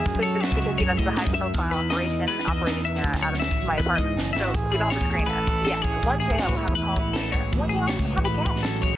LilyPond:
<<
  \new Staff \with { instrumentName = "Clean electric guitar" } { \time 4/4 \key a \lydian \tempo 4 = 160 r8 cis''8 e''4 cis''8 dis''4 e''8 | r8 b'8 dis''4 b'8 dis''4 e''8 | r8 cis''8 e''4 b'8 dis''4 e''8 | r8 gis'8 cis''4 b'4 a'8 cis''8 |
r8 gis'8 cis''4 b'4 a'8 cis''8 | r8 gis'8 cis''4 b'4 a'8 cis''8 | }
  \new Staff \with { instrumentName = "Trumpet" } { \time 4/4 \key a \lydian gis'8 a'8 fis'4 r2 | r1 | r2. r8 fis'8 | gis'8 e'8 gis'8 gis'8 a'4. gis'8~ |
gis'8 gis'8 fis'8 e'8 e'4. r8 | r1 | }
  \new Staff \with { instrumentName = "Clean electric guitar" } { \clef bass \time 4/4 \key a \lydian << { gis4 b16 cis'8. gis8 e'4. | <e b dis' e'>4 dis'4 gis16 b16 e'8 dis'8 b8 | r4 b16 cis'8. r4 dis'4 | r8 cis'8 e'8 e'4 e'4 cis'8 |
r8 gis8 b8 b4 b4 gis8 | <fis gis b e'>8 gis8 e'8 b4 b4 gis8 | } \\ { <fis, e>8 fis4 fis4. gis,8 fis,8 | e,8 e4 e2~ e8 | d8 fis4 fis8 e,8 e4 e8 | a,2 e4 e4 |
a,2 e4 e4 | a,2 a,4 fis4 | } >> }
  \new Staff \with { instrumentName = "Picked electric bass" } { \clef bass \time 4/4 \key a \lydian fis,16 fis,4 cis,8. fis,8 a,8. fis,8. | e,2 r8 e,4. | d,16 d,4 a,,8. e,8 gis,8 fis,,8 gis,,8 | a,,4~ a,,16 e,8 a,,8. a,,4 a,,8 |
a,,8. gis,,8 a,,16 a,16 e,8. a,,4 a,,8 | a,,4~ a,,16 cis,8 a,,8. a,,4 a,,8 | }
  \new DrumStaff \with { instrumentName = "Drums" } \drummode { \time 4/4 <hh bd>16 bd16 hh8 <hh sn>16 bd16 hh8 <hh bd>8 <hh bd>8 <hh sn>16 bd16 hh8 | <hh bd>8 hh8 <hh sn>8 hh8 hh16 sn16 <hh bd>8 <hh sn>8 hh16 sn16 | <hh bd>16 <bd sn>16 hh16 sn16 <hh sn>16 bd16 hh8 <hh bd>8 <hh bd>8 sn8 sn8 | <hh bd>8 hh8 <hh sn>16 bd16 hh16 bd16 hh8 <hh bd>8 <hh sn>8 <hh bd>8 |
<hh bd>8 hh16 bd16 <hh sn>16 bd16 hh16 bd16 hh8 <hh bd>8 <hh sn>8 <hh bd>8 | <hh bd>8 hh8 <hh sn>16 bd16 hh16 bd16 hh8 <hh bd>16 sn16 <hh sn>8 <hh bd>8 | }
>>